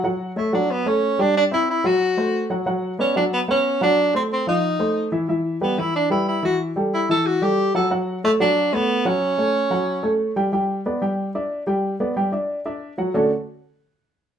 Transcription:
X:1
M:4/4
L:1/8
Q:1/4=183
K:D
V:1 name="Grand piano"
[F,Ff]2 [A,Ac] [F,Ff]2 [A,Ac]2 [G,Gg]- | [G,Gg] [=C=ce]2 [F,Ff]2 [A,Ac]2 [F,Ff] | [F,Ff]2 [B,Bd] [F,Ff]2 [B,Bf]2 [F,Ff]- | [F,Ff] [A,A=c]2 [=F,=F=f]2 [A,Ac]2 [E,Ee] |
[E,Ee]2 [G,GB] [E,Ee]2 [G,GB]2 [E,Ee]- | [E,Ee] [G,GA]2 [E,Ee]2 [G,GA]2 [F,Ff] | [F,Ff]2 [A,Ac] [F,Ff]2 [A,Ac]2 [F,Ff]- | [F,Ff] [A,Ac]2 [F,Ff]2 [A,Ac]2 [G,Gg] |
[G,Gg]2 [B,Bd] [G,Gg]2 [Dde]2 [G,Gg]- | [G,Gg] [B,Bd] [G,Gg] [Dde]2 [Dde]2 [F,Ff] | [D,A,CDFA] z6 z |]
V:2 name="Tenor saxophone"
z2 A, D B, C2 D | D E E F4 z | z2 C D B, C2 D- | D =C C _E4 z |
z2 B, E D E E F | z2 E A F G2 A | z2 A, D2 B,2 C- | C6 z2 |
z8 | z8 | z8 |]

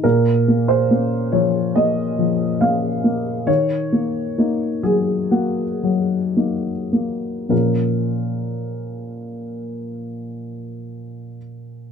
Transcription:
X:1
M:4/4
L:1/16
Q:1/4=60
K:Bbm
V:1 name="Upright piano"
B3 c3 d2 e4 f4 | d6 A2 G8 | [B,,F,DFB]16 |]
V:2 name="Upright piano"
B,,2 B,2 [B,D]2 F,2 B,2 F,2 [B,D]2 B,2 | E,2 B,2 [B,E]2 G,2 B,2 G,2 [B,E]2 B,2 | z16 |]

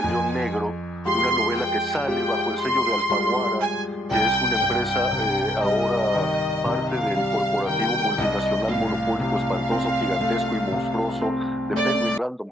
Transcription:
X:1
M:4/4
L:1/16
Q:1/4=59
K:Cm
V:1 name="Violin section"
a2 z2 c'2 g2 g2 c'4 a2 | g3 g3 e4- e f3 g2 | e2 f2 f8 z2 d2 |]
V:2 name="Grand piano" clef=bass
F,,4 [A,FG]4 [A,FG]4 [G,A,F]4 | C,,2 G,,2 C,2 G,2 E,2 C,2 G,2 E,2 | C,,2 =A,,2 C,2 C2 =A,2 C,2 C2 A,2 |]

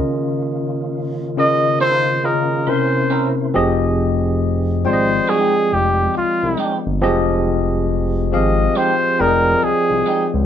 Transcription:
X:1
M:4/4
L:1/16
Q:"Swing 16ths" 1/4=69
K:Fm
V:1 name="Flugelhorn"
z6 e2 c2 B2 c3 z | z6 c2 A2 G2 F3 z | z6 e2 c2 B2 A3 z |]
V:2 name="Tine electric piano"
[D,DFBe]6 [D,DFBe]4 [D,DFBe]2 [C,CD=EB]4 | [F,CGAe]6 [F,A,C=deg]8 z2 | [F,CGAe]6 [F,CGAf]4 [F,CA=deg]6 |]
V:3 name="Clean electric guitar"
z8 [EFB] z4 z [D=EB]2 | z8 [A,EG] z4 z [A,EG]2 | z8 [A,EG]2 z4 [A,EG]2 |]
V:4 name="Tonewheel organ"
[E,B,DF]12 [C,B,=Ec]4 | z16 | z16 |]
V:5 name="Analog synth bass" clef=bass
z16 | F,,,6 A,,,2 z2 F,,,2 C,, C,, z G,,, | F,,,6 A,,,2 z2 F,,,2 C,, C,, z D,, |]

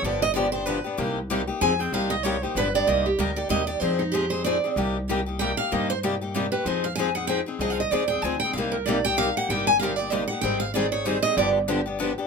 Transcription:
X:1
M:3/4
L:1/16
Q:"Swing" 1/4=190
K:Cm
V:1 name="Steel-string acoustic guitar"
d2 e2 d2 c2 =B4 | z8 a2 g2 | f2 e2 _d2 c2 =B2 =d2 | e2 G2 B2 d2 e2 d2 |
c2 E2 G2 c2 d3 z | z8 g2 f2 | e2 c2 z6 =B2 | c2 f2 a2 ^f2 g2 z2 |
(3e2 f2 e2 d2 g2 a2 g2 | f2 B2 d2 g2 f2 ^f2 | g2 a2 f2 d2 e2 ^f2 | g2 f2 d2 _d2 c2 e2 |
d2 z8 z2 |]
V:2 name="Steel-string acoustic guitar"
[D,F,=B,DG]2 z2 [D,F,B,DG]2 [B,DG]2 [D,F,B,DG]2 [B,DG]2 | [C,G,B,EG]2 z2 [C,G,B,EG]2 [B,EG]2 [F,CEA]2 [CEA]2 | [C,G,B,EG]2 z2 [C,G,B,EG]2 [B,EG]2 [D,F,=B,DG]2 [B,DG]2 | [C,G,B,EG]2 z2 [C,G,B,EG]2 [B,EG]2 [C,G,B,EG]2 [B,EG]2 |
[F,CEA]2 z2 [F,CEA]2 [CEA]2 [F,CEA]2 [CEA]2 | [C,G,B,EG]2 z2 [C,G,B,EG]2 [B,EG]2 [C,G,B,EG]2 [B,EG]2 | [C,G,B,EG]2 z2 [C,G,B,EG]2 [B,EG]2 [C,G,B,EG]2 [B,EG]2 | [F,CEA]2 z2 [F,CEA]2 [CEA]2 [F,CEA]2 [CEA]2 |
[F,CEA]2 z2 [F,CEA]2 [CEA]2 [F,CEA]2 [CEA]2 | [C,G,B,EG]2 z2 [C,G,B,EG]2 [B,EG]2 [C,G,B,EG]2 [B,EG]2 | [C,G,B,EG]2 z2 [C,G,B,EG]2 [B,EG]2 [C,G,B,EG]2 [B,EG]2 | [E,G,CEA]2 z2 [E,G,CEA]2 [CEA]2 [E,G,CEA]2 [CEA]2 |
[D,F,=B,DG]2 z2 [D,F,B,DG]2 [B,DG]2 [D,F,B,DG]2 [B,DG]2 |]
V:3 name="Steel-string acoustic guitar"
[D,F,=B,DG]2 z2 [D,F,B,DG]2 z2 [D,F,B,DG]2 z2 | [C,G,B,EG]2 z2 [C,G,B,EG]2 z2 [F,CEA]2 z2 | [C,G,B,EG]2 z2 [C,G,B,EG]2 z2 [D,F,=B,DG]2 z2 | [C,G,B,EG]2 z2 [C,G,B,EG]2 z2 [C,G,B,EG]2 z2 |
[F,CEA]2 z2 [F,CEA]2 z2 [F,CEA]2 z2 | [C,G,B,EG]2 z2 [C,G,B,EG]2 z2 [C,G,B,EG]2 z2 | [C,G,B,EG]2 z2 [C,G,B,EG]2 z2 [C,G,B,EG]2 z2 | [F,CEA]2 z2 [F,CEA]2 z2 [F,CEA]2 z2 |
[F,CEA]2 z2 [F,CEA]2 z2 [F,CEA]2 z2 | [C,G,B,EG]2 z2 [C,G,B,EG]2 z2 [C,G,B,EG]2 z2 | [C,G,B,EG]2 z2 [C,G,B,EG]2 z2 [C,G,B,EG]2 z2 | [E,G,CEA]2 z2 [E,G,CEA]2 z2 [E,G,CEA]2 z2 |
[D,F,=B,DG]2 z2 [D,F,B,DG]2 z2 [D,F,B,DG]2 z2 |]
V:4 name="Upright bass" clef=bass
G,,,12 | C,,8 F,,4 | C,,8 G,,,4 | C,,4 D,,4 E,,4 |
F,,12 | C,,12 | G,,12 | F,,12 |
C,,4 E,,4 D,,4 | C,,12 | G,,,12 | A,,,12 |
G,,,12 |]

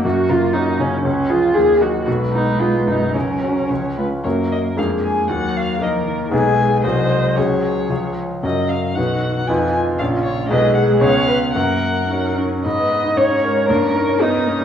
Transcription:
X:1
M:2/4
L:1/16
Q:1/4=116
K:F#
V:1 name="Violin"
z2 A2 z2 A2 | z2 B2 z2 A2 | B8 | A4 c2 B2 |
c2 d2 e2 g2 | f2 e2 d2 z2 | g4 d4 | c6 z2 |
d2 e2 f3 f | _a2 a2 e2 c2 | d2 f2 e4 | f6 z2 |
[K:G#m] b4 a4 | c'4 d'4 |]
V:2 name="Viola"
F2 E2 D2 C2 | C2 E2 G2 F2 | F2 D2 E2 D2 | C6 z2 |
A4 G4 | F4 A4 | G4 ^B4 | G6 z2 |
z4 F4 | =F8 | G4 c2 B2 | A6 z2 |
[K:G#m] d4 c4 | A4 D4 |]
V:3 name="Grand piano"
F,,2 A,2 [CF]2 C,2 | C,,2 [EG]2 D,,2 [DF]2 | B,,,2 B,2 [DG]2 F,,2 | C,,2 [CF]2 C,,2 [CE]2 |
[F,,A,CF]4 [E,,A,=DG]4 | D,,4 [A,DA]4 | [B,,,B,DG]4 [^B,,,G,FG]4 | [C,,CFG]4 [C,,CEG]4 |
[F,,CFA]4 [B,,,DFB]4 | [=F,,_E=F_c]4 [A,,,^C^E^c]4 | [B,,,DGB]4 [C,,CGB]4 | F,,4 [CFA]4 |
[K:G#m] G,, B, B D G,, C A c | =G,, C A c d A C =G, |]
V:4 name="Cello" clef=bass
z2 C,2 z2 C,2 | z2 E,2 z2 F,2 | G,8 | F,4 E,2 G,2 |
A,4 G,4 | F,4 E,2 D,2 | G,4 F,4 | F,4 E,2 z2 |
C,4 D,4- | D,4 C,4 | G,4 B,4 | A,4 D2 C2 |
[K:G#m] z4 C2 G,2 | A,2 D2 B,2 A,2 |]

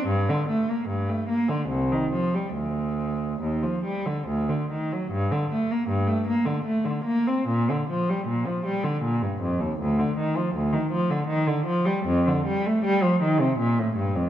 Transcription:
X:1
M:3/4
L:1/16
Q:1/4=77
K:Gm
V:1 name="Cello" clef=bass
G,, D, A, B, G,, A, B, D, C,, E, F, G, | D,,4 E,, F, G, D, D,, D, E, ^F, | G,, D, A, B, G,, A, B, D, A, D, B, C | B,, D, F, G, B,, F, G, D, B,, G,, F,, E,, |
D,, D, E, F, D,, E, F, D, E, D, F, G, | F,, D, G, A, G, F, E, C, B,, A,, G,, F,, |]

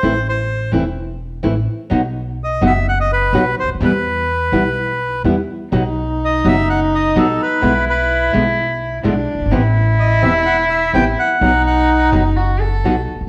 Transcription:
X:1
M:4/4
L:1/16
Q:1/4=127
K:Bphr
V:1 name="Bandoneon"
c2 c4 z8 z2 | z4 ^d2 e2 f d B4 c2 | B12 z4 | z4 ^d2 e2 f2 d2 A2 B2- |
B2 B4 z8 z2 | z4 ^d2 e2 f2 e2 g2 f2- | f2 f4 z8 z2 |]
V:2 name="Cello"
z16 | z16 | z16 | ^D16 |
E12 D4 | E16 | ^D8 F2 A4 z2 |]
V:3 name="Nylon-string guitar"
[E,A,CE]2 z4 [E,A,CE]2 z4 [E,A,CE]2 z2 | [B,,F,B,^DF]2 z4 [B,,F,B,DF]2 z4 [B,,F,B,DF]2 z2 | [B,,E,G,B,E]2 z4 [B,,E,G,B,E]2 z4 [B,,E,G,B,E]2 z2 | [B,,F,B,^DF]2 z4 [B,,F,B,DF]2 z4 [B,,F,B,DF]2 z2 |
[B,,D,^G,B,E]2 z4 [B,,D,G,B,E]2 z4 [B,,D,G,B,E]2 z2 | [C,E,B,CE]2 z4 [C,E,B,CE]2 z4 [C,E,B,CE]2 z2 | [B,,F,B,^DF]2 z4 [B,,F,B,DF]2 z4 [B,,F,B,DF]2 z2 |]
V:4 name="Upright bass" clef=bass
A,,,4- A,,,3/2 z/2 E,,,4- E,,,3/2 z/2 A,,,3/2 z2 z/2 | B,,,4- B,,,3/2 z/2 F,,,4- F,,,3/2 z/2 B,,,3/2 z ^C,,/2 D,,/2 ^D,,/2 | E,,4- E,,3/2 z/2 B,,,4- B,,,3/2 z/2 E,,3/2 z2 z/2 | B,,,4- B,,,3/2 z/2 F,,,4- F,,,3/2 z/2 B,,,3/2 z2 z/2 |
B,,,4- B,,,3/2 z/2 B,,,4- B,,,3/2 z/2 B,,,3/2 z F,,,/2 G,,,/2 ^G,,,/2 | A,,,4- A,,,3/2 z/2 E,,,4- E,,,3/2 z/2 A,,,3/2 z2 z/2 | B,,,4- B,,,3/2 z/2 F,,,4- F,,,3/2 z/2 B,,,3/2 z A,,,/2 ^A,,,/2 z/2 |]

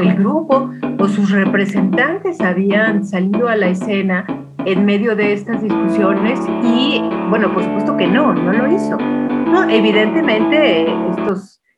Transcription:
X:1
M:4/4
L:1/8
Q:"Swing" 1/4=128
K:A
V:1 name="Clean electric guitar" clef=bass
[D,A,]2 [D,B,] [D,B,] [D,A,]2 [D,B,] [D,B,] | [A,,E,]2 [A,,F,] [A,,F,] [A,,E,]2 [A,,F,] [A,,F,] | [E,,B,,]2 [E,,C,] [E,,C,] [E,,B,,]2 [E,,C,] [E,,C,] | [A,,E,]2 [A,,F,] [A,,F,] [A,,E,]2 [A,,F,] [A,,F,] |
[D,A,]2 [D,B,] [D,B,] [D,A,]2 [D,B,] [D,B,] | [A,,E,]2 [A,,F,] [A,,F,] [A,,E,]2 [A,,F,] [A,,F,] |]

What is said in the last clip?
el grupo o sus representantes habían salido a la escena en medio de estas discusiones y, bueno, por supuesto que no, no lo hizo. No, evidentemente estos